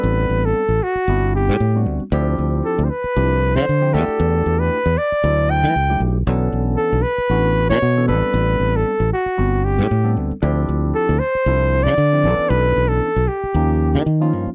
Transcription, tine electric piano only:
\new Staff \with { instrumentName = "Tine electric piano" } { \time 4/4 \key a \dorian \tempo 4 = 115 <g b c' d' a'>4 r4 <g b c' d' e'>4 r16 <g b c' d' fis'>8 r16 | <f c' d' e' g'>4. r8 <f c' d' e' g'>4 r16 <f c' d' e' g'>16 <a d' e' fis' g'>8~ | <a d' e' fis' g'>4 r4 <fis a d' e' a'>4 r16 <fis a d' e' g'>8 r16 | <e b cis' d' a'>4. r8 <e b cis' d' fis'>4 r16 <e b cis' d' a'>16 <g b c' d' a'>8~ |
<g b c' d' a'>4 r4 <g b c' d' fis'>4 r16 <g b c' d' a'>8 r16 | <f c' d' e' g'>4. r8 <f c' d' e' a'>4 r16 <f c' d' e' g'>16 <e b cis' d' a'>8~ | <e b cis' d' a'>4 r4 <eis ais cis' dis' g'>4 r16 <eis ais cis' dis' eis'>8 r16 | }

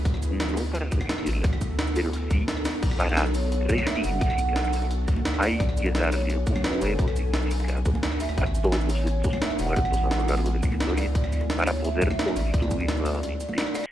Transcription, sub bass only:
\new Staff \with { instrumentName = "Sub bass" } { \clef bass \time 4/4 \key b \dorian \tempo 4 = 173 d,2~ d,8 r4 a,,8 | d,2~ d,8 d,8 r4 | b,,2~ b,,8 r4 fis,,8 | b,,2~ b,,8 d,4~ d,16 d,16 |
b,,2~ b,,8 r4 fis,,8 | b,,2~ b,,8 d,4~ d,16 d,16 | a,,2~ a,,8 r4 e,,8 | a,,2~ a,,8 cis,4~ cis,16 cis,16 |
d,2~ d,8 r4 a,,8 | d,2 r2 | }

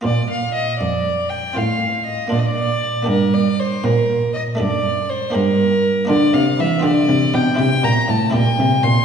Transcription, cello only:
\new Staff \with { instrumentName = "Cello" } { \clef bass \time 6/8 \key bes \major \tempo 4. = 79 bes,4. f,4. | a,4. bes,4. | g,4. bes,4. | fis,4. g,4. |
\key c \mixolydian d8 c8 e8 d8 c8 b,8 | c8 bes,8 a,8 bes,8 c8 bes,8 | }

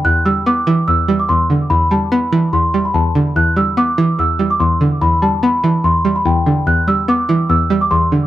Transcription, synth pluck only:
\new Staff \with { instrumentName = "Synth pluck" } { \clef bass \time 4/4 \key e \minor \tempo 4 = 145 e,8 g8 b8 e8 e,8 g8 e,8 d8 | e,8 g8 b8 e8 e,8 g8 e,8 d8 | e,8 g8 b8 e8 e,8 g8 e,8 d8 | e,8 g8 b8 e8 e,8 g8 e,8 d8 |
e,8 g8 b8 e8 e,8 g8 e,8 d8 | }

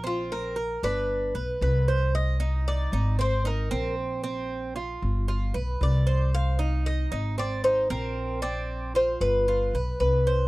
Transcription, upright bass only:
\new Staff \with { instrumentName = "Upright bass" } { \clef bass \time 4/4 \key c \minor \tempo 4 = 114 bes,,4. g,,4 b,,8 c,4~ | c,4. aes,,4. bes,,4~ | bes,,4. g,,4 b,,8 c,4~ | c,4. aes,,4. bes,,4~ |
bes,,4. g,,4 b,,8 c,4 | }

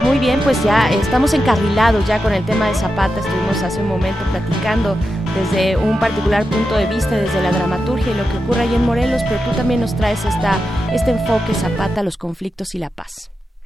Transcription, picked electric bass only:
\new Staff \with { instrumentName = "Picked electric bass" } { \clef bass \time 4/4 \key d \lydian \tempo 4 = 120 d,8 d,8 d,4 a,,8 a,,8 e,8 fis,,8 | a,,8 a,,8 a,,8 a,,8 a,,8 a,,8 a,,8 a,,8 | a,,8 a,,8 a,,8 a,,8 a,,8 a,,8 e,8 d,8 | d,8 d,8 d,8 d,8 d,8 d,8 d,8 cis,8 |
c,8 c,8 c,8 c,8 c,8 c,8 c,8 b,,8 | a,,8 a,,8 a,,8 a,,8 a,,8 a,,8 a,,8 a,,8 | }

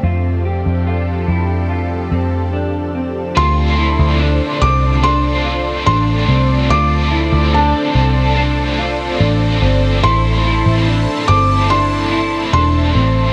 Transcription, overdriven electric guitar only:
\new Staff \with { instrumentName = "Overdriven electric guitar" } { \time 4/4 \key d \minor \tempo 4 = 72 r1 | <d a c' f' a'>2 <a c' f' a'>4 <a c' f' a'>4 | <d a c' f' a'>4. <c' f' a'>8 <a c' f' a'>4 <a c' f' a'>4 | <a, e a c' e' a'>4. <a c' e' a'>8 <a c' e' a'>4 <a c' e' a'>4 | }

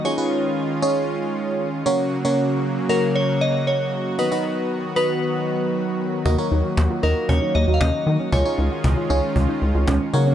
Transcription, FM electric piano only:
\new Staff \with { instrumentName = "FM electric piano" } { \time 4/4 \key des \mixolydian \tempo 4 = 116 <des' ees' f' aes' des''>16 <des' ees' f' aes' ces''>4 r16 <des' ees' f' aes' des''>4.~ <des' ees' f' aes' des''>16 r16 <des bes des' ges' bes' des''>8 | r16 <des bes des' ges' bes' des''>4 r16 <des bes des' ges' bes' des''>4.~ <des bes des' ges' bes' des''>16 r8. | <b dis' fis' b' dis''>16 <b dis' fis' b' dis''>4 r16 <b dis' fis' b' dis''>4.~ <b dis' fis' b' dis''>16 r8. | <bes ees' ges' bes' ees''>16 <bes ees' ges' bes' des''>4 r16 <bes ees' ges' bes' ees''>4.~ <bes ees' ges' bes' ees''>16 r8. |
<des' ees' f' aes' des''>16 <des' ees' f' aes' des''>4 r16 <des' ees' f' aes' des''>4.~ <des' ees' f' aes' des''>16 r16 <bes des' ges' bes' des''>8 | }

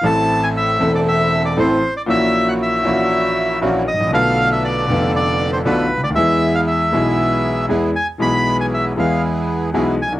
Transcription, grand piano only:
\new Staff \with { instrumentName = "Grand piano" } { \clef bass \time 4/4 \key a \minor \tempo 4 = 118 <a,, a, e a c' a'>4. <e,, e, e a c' a'>4. <a,, a, e a c' a'>8 r8 | <ais,, ais, e ais cis' fis'>4. <ais,, ais, e ais cis' fis'>4. <ais,, ais, e ais cis' fis'>8 r32 gis,,32 a,,32 ais,,32 | <b,, b, d a b f'>4. <f,, f, d a b f'>4. <b,, b, d a b f'>8 r32 cis,32 d,32 dis,32 | <e, e gis b gis'>4. <b,, b, e gis b gis'>4. <e, e gis b gis'>8 r8 |
<b,, b, e gis b gis'>4. <e, e gis b gis'>4. <b,, b, e gis b gis'>8 r32 b,,32 c,32 r32 | }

